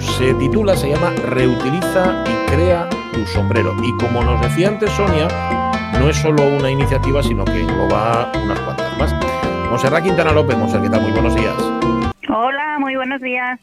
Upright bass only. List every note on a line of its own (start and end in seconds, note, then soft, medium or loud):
0.00 0.69 G1 loud
0.73 0.94 C2 medium
0.94 1.15 C3 medium
1.38 2.21 C2 medium
2.48 2.68 F2 medium
2.69 2.90 F3 medium
3.13 3.33 F2 medium
3.35 4.18 G2 medium
4.21 4.42 D2 medium
4.42 4.63 D3 medium
4.85 5.07 D2 medium
5.08 5.91 F2 loud
5.94 6.15 D2 loud
6.17 6.38 D3 medium
6.60 6.81 G#1 medium
6.82 7.65 G1 loud
7.69 7.90 C2 medium
7.91 8.11 C3 medium
8.34 8.96 C2 medium
8.99 9.19 D2 medium
9.20 9.40 E2 medium
9.43 9.63 F2 medium
9.64 9.85 F3 medium
10.08 10.29 F2 medium
10.30 11.13 G2 medium
11.16 11.37 C2 medium
11.38 11.59 C3 medium
11.82 12.02 C2 medium
12.04 12.12 F2 medium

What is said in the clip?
Se titula, se llama Reutiliza y crea tu sombrero. Y como nos decía antes Sonia, no es solo una iniciativa, sino que engloba unas cuantas más. Monserrat Quintana López, Monserrat, ¿qué tal? Muy buenos días. Hola, muy buenos días.